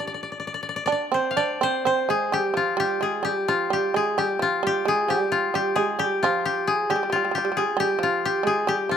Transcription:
Already playing: shamisen D4, koto F4 G4
0.07 koto D5
0.14 koto D5
0.23 koto D5
0.32 koto D5
0.40 koto D5
0.47 koto D5
0.54 koto D5
0.63 koto D5
0.69 koto D5
0.76 koto D5
0.86 shamisen D4, koto D5
0.92 koto D5
1.12 shamisen C4, koto C5
1.31 koto F5
1.37 shamisen D4, koto D5
1.61 shamisen C4, koto C5
1.85 shamisen C4, koto C5
2.09 shamisen G#3, koto G#4
2.32 shamisen G3, koto G4
2.54 shamisen F3, koto F4
2.77 shamisen G3, koto G4
3.01 shamisen G#3, koto G#4
3.23 shamisen G3, koto G4
3.48 shamisen F3, koto F4
3.70 shamisen G3, koto G4
3.94 shamisen G#3, koto G#4
4.18 shamisen G3, koto G4
4.39 shamisen F3, koto F4
4.63 shamisen G3, koto G4
4.85 shamisen G#3, koto G#4
5.08 shamisen G3, koto G4
5.32 koto F4
5.54 shamisen G3, koto G4
5.76 shamisen G#3, koto G#4
5.99 shamisen G3, koto G4
6.23 shamisen F3, koto F4
6.45 koto G4
6.67 koto G#4
6.90 shamisen G3, koto G4
6.96 shamisen G3
7.03 shamisen G3
7.10 shamisen G3, koto F4
7.16 shamisen G3
7.25 shamisen G3
7.31 shamisen G3, koto G4
7.38 shamisen G3
7.45 shamisen G3
7.52 shamisen G3
7.57 shamisen G3, koto G#4
7.77 shamisen G3, koto G4
7.99 shamisen F3
8.03 koto F4
8.25 koto G4
8.43 shamisen G#3, koto G#4
8.67 shamisen G3, koto G4
8.89 shamisen F3, koto F4

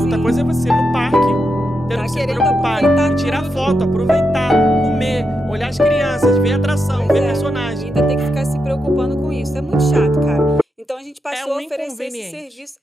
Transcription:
Already playing: double bass E1, grand piano E2 G5
0.28 grand piano B2
0.70 grand piano A5
1.12 grand piano G3 D4 B4 B5
2.40 grand piano G5
2.80 double bass F#1, grand piano F#2 D5
3.67 grand piano F#3
4.09 grand piano E5
4.50 grand piano A3 D4 A4 F#5
5.80 grand piano D5
6.22 double bass G1, grand piano G2 B4
7.09 grand piano D4 G4 C#5
7.96 grand piano D2 D5, double bass D2
8.87 grand piano C#4 F#4
9.73 grand piano D2, double bass D2
9.96 grand piano A4
10.16 grand piano D4
10.38 grand piano A4

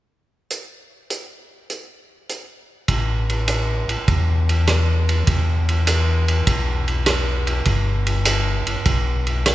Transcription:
0.50 closed hi-hat
1.10 closed hi-hat
1.70 closed hi-hat
2.29 closed hi-hat
2.88 tonewheel organ A1, kick, ride
3.29 ride
3.48 hi-hat pedal, ride
3.88 tonewheel organ A1, ride
4.08 tonewheel organ E2, kick, ride
4.49 ride
4.67 cross-stick, hi-hat pedal, ride
5.09 ride
5.27 tonewheel organ E2, kick, ride
5.69 ride
5.87 hi-hat pedal, ride
6.28 ride
6.47 tonewheel organ B1, kick, ride
6.88 ride
7.06 cross-stick, hi-hat pedal, ride
7.47 ride
7.65 tonewheel organ G1, kick, ride
8.07 ride
8.25 hi-hat pedal, ride
8.67 tonewheel organ G1, ride
8.85 tonewheel organ B1, kick, ride
9.27 ride
9.46 cross-stick, hi-hat pedal, ride

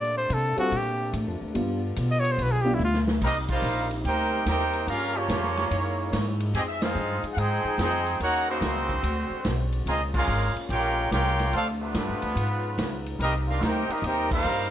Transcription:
Already playing: upright bass A#2, trombone section C3 A3 A#3 D4, trumpet D5
0.18 trumpet C5
0.30 upright bass C3, trumpet A4, hi-hat pedal, ride
0.56 grand piano G3 C4 F4 A4, trumpet F#4, muted upright bass stroke, ride
0.72 upright bass A#2, ride
0.77 trumpet G4
1.13 upright bass A2, hi-hat pedal, ride
1.27 upright bass F2
1.41 upright bass D2
1.54 upright bass G2, trombone section D3 G3 B3 F4, grand piano G3 B3 D4 F4, ride
1.96 upright bass B2, hi-hat pedal, ride
2.11 trumpet D#5
2.20 trumpet C#5
2.24 ride
2.32 trumpet C5
2.38 upright bass B1, ride
2.43 trumpet B4
2.52 trumpet G#4
2.61 grand piano G3 B3, trumpet G4
2.65 grand piano D4 F4
2.74 trumpet E4
2.79 upright bass D2, hi-hat pedal
2.85 trumpet F4
2.94 snare
3.07 snare
3.21 upright bass C2, trombone section C3 G3 A#3 D#4, trumpet section C4 G4 A#4 D#5, kick, crash
3.48 trombone section G3 A#3 F4, trumpet section D#4 A#4 C5 F5, kick, crash
3.62 upright bass A#1, hi-hat pedal
3.91 ride
4.04 upright bass D2, trombone section A#3 D#4 G4, trumpet section D#4 A#4 C5 G5, ride
4.46 upright bass D#2, trombone section A#3 D#4 G4, trumpet section D#4 A#4 C5 G5, snare, hi-hat pedal, ride
4.73 ride
4.87 upright bass G2, trombone section C#3 A#3 C#4 F4, trumpet section C#4 G4 A#4 F5, ride
5.15 trombone section F3 A#3 C#4, trumpet section A#3 F4 G4 C#5
5.28 upright bass F2, snare, hi-hat pedal, ride
5.44 snare
5.57 snare, ride
5.69 upright bass F#2, trombone section G#3 D#4 E4, ride
6.12 upright bass G#2, snare, hi-hat pedal, ride
6.40 ride
6.53 upright bass F2, trombone section F3 G#3 C4 D#4 G#4, trumpet section C4 G4 G#4 D#5, ride
6.68 trumpet section E5
6.81 trombone section G#3 C4 F4, trumpet section D#4 G#4 C5 F5, snare, ride
6.95 upright bass G2, hi-hat pedal
7.23 muted upright bass stroke, ride
7.34 upright bass G#2, trumpet section F#5
7.38 trombone section C4 D#4 G#4, trumpet section D#4 G#4 C5 G5, ride
7.64 muted upright bass stroke
7.78 upright bass F2, trombone section C4 D#4 G#4, trumpet section D#4 G#4 C5 G5, snare, hi-hat pedal, ride
8.06 ride
8.19 upright bass D#2, trombone section C#3 D#3 A#3 C#4 F#4, trumpet section D#4 A#4 C#5 F#5, ride
8.49 trombone section C#3 F#3 C4, trumpet section A#3 D#4 F#4 C5
8.61 upright bass C#2, snare, hi-hat pedal, ride
8.89 kick, ride
9.03 upright bass D2, trombone section D3 G#3 C4 F#4, ride
9.30 muted upright bass stroke
9.45 upright bass B1, snare, hi-hat pedal, ride
9.72 ride
9.86 upright bass C#2, trombone section A#3 C#4 D#4 F4, trumpet section C4 F4 G#4 D#5, ride
10.14 trombone section G#3 A#3 F4, trumpet section C#4 G#4 A#4 F5, kick, crash
10.28 upright bass G#1, hi-hat pedal
10.55 muted upright bass stroke, ride
10.69 upright bass A#1, trombone section G#3 A#3 G4, trumpet section F4 A#4 C#5 G5, ride
11.11 upright bass C2, trombone section G#3 A#3 G4, trumpet section F4 A#4 C#5 G5, snare, hi-hat pedal, ride
11.26 snare
11.39 snare, ride
11.53 upright bass D2, trombone section C3 F3 A3 C4 D4 F4, trumpet section D4 A4 C5 F5, ride
11.81 trombone section C3 F3 B3, trumpet section A3 D4 F4 B4
11.94 upright bass G2, snare, hi-hat pedal, ride
12.08 upright bass F2
12.22 upright bass D2, ride
12.35 upright bass G#2, trombone section C#3 B3 D#4, ride
12.78 upright bass C#2, snare, hi-hat pedal, ride
13.06 ride
13.19 upright bass C2, trombone section C3 G3 A#3 D#4, trumpet section C4 G4 A#4 D#5, ride
13.48 trumpet section D4 G4 A#4 F5, trombone section F4
13.61 upright bass D2, trombone section A#3 D#4 G4, trumpet section D#4 A#4 C5 G5, snare, hi-hat pedal, ride
13.88 trombone section G3 A#3 D#4, trumpet section C4 G4 A#4 D#5, muted upright bass stroke, ride
14.02 upright bass D#2, trombone section A#3 D#4 G4, ride
14.06 trumpet section D#4 A#4 C5 G5
14.31 trombone section G3 A#3 F4, trumpet section D#4 A#4 C5 F5, kick, crash
14.44 upright bass G2, hi-hat pedal

